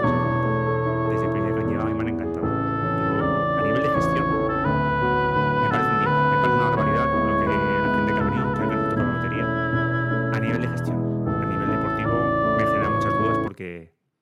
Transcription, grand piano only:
\new Staff \with { instrumentName = "Grand piano" } { \clef bass \time 3/4 \key a \major \tempo 4 = 79 <e,, e,>16 e16 a16 a'16 e'16 a'16 e'16 a'16 e,16 e16 b16 gis'16 | <a,,, a,,>8 <e cis' a'>8 <a,,, a,,>8 <e cis' a'>8 <a,,, a,,>8 <e cis' a'>8 | <d,, d,>8 <fis b fis'>8 <d,, d,>8 <fis b fis'>8 <d,, d,>8 <fis b fis'>8 | <d,, d,>8 <gis b e'>8 <d,, d,>8 <gis b e'>8 <cis,, cis,>8 <a cis' e'>8 |
<e,, e,>8 <a cis' e'>8 <e,, e,>8 <a cis' e'>8 <e,, e,>8 <gis b e'>8 | <a,,, a,,>8 <a cis' e'>8 <a,,, a,,>8 <a cis' e'>8 <a,,, a,,>8 <a cis' e'>8 | }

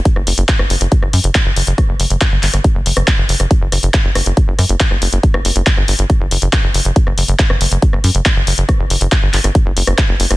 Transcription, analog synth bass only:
\new Staff \with { instrumentName = "Analog synth bass" } { \clef bass \time 4/4 \key g \lydian \tempo 4 = 139 r16 fis,,16 fis,,16 fis,,16 r16 fis,,16 fis,,16 fis,,16 r16 fis,,16 fis,16 fis,,16 r16 fis,,16 fis,,16 fis,,16 | r16 fis,,16 fis,,16 fis,,16 r16 g,,16 g,,16 g,,16 r16 fis,,16 fis,,16 fis,,16 r16 fis,,16 fis,,16 fis,,16 | r16 fis,,16 fis,,16 fis,,16 r16 fis,,16 fis,,16 fis,,16 r16 fis,,16 fis,16 fis,,16 r16 fis,,16 fis,,16 fis,,16 | r16 fis,,16 fis,,16 fis,,16 r16 g,,16 g,,16 g,,16 r16 fis,,16 fis,,16 fis,,16 r16 fis,,16 fis,,16 fis,,16 |
r16 fis,,16 fis,,16 fis,,16 r16 fis,,16 fis,,16 fis,,16 r16 fis,,16 fis,16 fis,,16 r16 fis,,16 fis,,16 fis,,16 | r16 fis,,16 fis,,16 fis,,16 r16 g,,16 g,,16 g,,16 r16 fis,,16 fis,,16 fis,,16 r16 fis,,16 fis,,16 fis,,16 | }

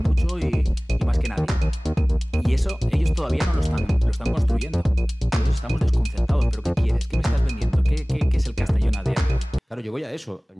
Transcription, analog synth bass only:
\new Staff \with { instrumentName = "Analog synth bass" } { \clef bass \time 4/4 \key ees \dorian \tempo 4 = 125 ees,16 ees,16 r16 ees,16 ees,16 ees,,16 r16 bes,,16 ees,16 ees,16 r16 ees,16 ees,,16 ees,16 r16 ees,16 | ees,16 ees,16 r16 ees,16 ees,16 ees,,16 r16 bes,,16 ees,16 ees,16 r16 ees,16 ees,,16 ees,8 ees,,16 | bes,,16 bes,,16 r16 bes,,16 bes,,16 bes,16 r16 f,16 bes,,16 bes,,16 r16 bes,,16 bes,16 bes,,16 r16 bes,,16 | bes,,16 bes,,16 r16 bes,,16 bes,,16 bes,16 r16 f,16 bes,,16 bes,,16 r16 bes,,16 bes,16 bes,,16 r16 bes,,16 |
c,16 c,16 r16 c,16 c,16 ges,,16 r16 ges,,16 c,16 c,16 r16 c,16 ges,,16 c,16 r16 c,16 | }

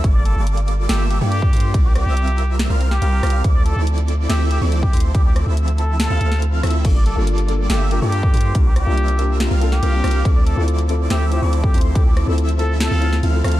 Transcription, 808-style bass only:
\new Staff \with { instrumentName = "808-style bass" } { \clef bass \time 4/4 \key d \minor \tempo 4 = 141 g,,8. g,,4~ g,,16 g,,8. g,8. g,8 | c,8. c,4. c,8. c,8 c,8 | d,8. d,4~ d,16 d,8. d,8. d,8 | d,8. d,4. d,16 d,4 d,8 |
g,,8. g,,4~ g,,16 g,,8. g,8. g,8 | c,8. c,4. c,8. c,8 c,8 | d,8. d,4~ d,16 d,8. d,8. d,8 | d,8. d,4. d,8. d,8 d,8 | }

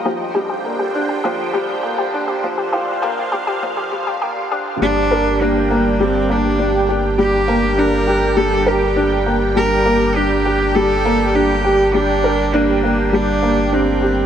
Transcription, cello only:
\new Staff \with { instrumentName = "Cello" } { \time 4/4 \key g \minor \tempo 4 = 101 r1 | r1 | d'4 bes4 c'8 d'4 r8 | g'4 bes'4 a'8 g'4 r8 |
bes'4 g'4 a'4 g'4 | d'4 bes4 d'4 c'4 | }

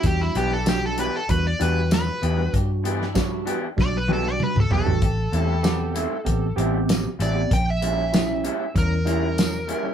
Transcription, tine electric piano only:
\new Staff \with { instrumentName = "Tine electric piano" } { \time 4/4 \key e \dorian \tempo 4 = 96 <g d' fis'>8 r8 <g d' fis'>8. r16 <g d' fis'>16 r16 <g d' fis'>8. r8 <g d' fis'>16~ | <g d' fis'>8 r8 <g d' fis'>8. r16 <g d' fis'>16 r16 <g d' fis'>8. r8 <g d' fis'>16 | r4 <b c' g'>8. r16 <b c' g'>16 r16 <b c' g'>8. r8 <b c' g'>16 | r4 <g cis' e'>8. r16 <g cis' e'>16 r16 <g cis' e'>8. r8 <g cis' e'>16 | }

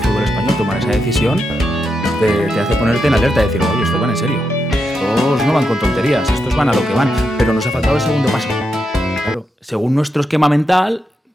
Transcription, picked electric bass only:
\new Staff \with { instrumentName = "Picked electric bass" } { \clef bass \time 7/8 \key e \mixolydian \tempo 4 = 135 b,,4 b,,16 r16 b,,16 b,8 r16 a,,8 r16 d,16 | e,4 e,16 r16 e,16 e8 r16 d,8 r16 e,16 | e,4 e,16 r16 e,16 e16 r4. | cis4 cis16 r16 cis16 cis8 r16 b,8 r16 cis16 |
b,4 b,16 r16 b,16 b,8 r16 a,8 r16 e,16 | a,4 a,16 r16 a,16 a,8 r16 fis,8 r16 a,16 | }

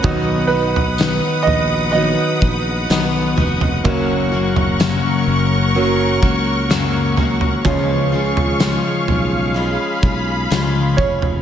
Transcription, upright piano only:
<<
  \new Staff \with { instrumentName = "Upright piano" } { \time 4/4 \key des \mixolydian \tempo 4 = 63 ces''8 ces''4 ees''8 ees''4. r8 | r1 | r2. r8 des''8 | }
  \new Staff \with { instrumentName = "Upright piano" } { \time 4/4 \key des \mixolydian <ges ces' ees'>2 <ges ces' ees'>8 r4. | <ges bes des'>2 <ges bes des'>8 r4. | <f aes des'>1 | }
>>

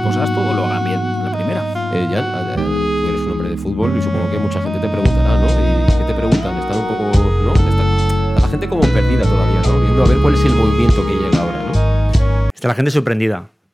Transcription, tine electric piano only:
\new Staff \with { instrumentName = "Tine electric piano" } { \time 6/8 \key ces \lydian \tempo 4. = 48 <aes, ges bes ces' ees'>2. | <des, ees fes aes ces' ees'>4. <ges, fes aes bes c' des'>4. | <fis ais des' dis'>2. | <ges a des' ees' fes'>4. <fis a cis' d' dis'>4. |
<f aes bes ees'>2. | }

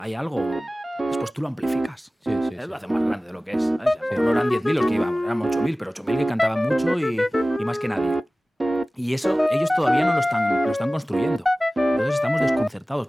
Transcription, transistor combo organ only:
\new Staff \with { instrumentName = "Transistor combo organ" } { \time 4/4 \key ees \dorian \tempo 4 = 190 << { r4. bes''8 aes''8 f''8 des''4 | r1 | r1 | r1 |
r1 | r1 | r1 | r1 |
r1 | r1 | } \\ { r4 <des' f' aes'>8 r4. <des' f' aes'>8 r8 | r4 <c' e' g'>8 r4. <c' e' g'>8 r8 | r4 <bes ees' ges'>8 r4. <bes ees' ges'>8 r8 | r4 <bes ees' ges'>8 r4. <bes ees' aes'>8 r8 |
r4 <des' f' aes'>8 r4. <des' f' aes'>8 r8 | r4 <c' e' g'>8 r4. <c' e' g'>8 r8 | r4 <des' f' aes'>8 r4. <des' f' bes'>8 r8 | r4 <ees' ges' bes'>8 r4. <ees' ges' bes'>8 r8 |
r4 <des' f' aes'>8 r4. <des' f' bes'>8 r8 | r4 <c' e' g'>8 r4. <c' e' g'>8 r8 | } >> }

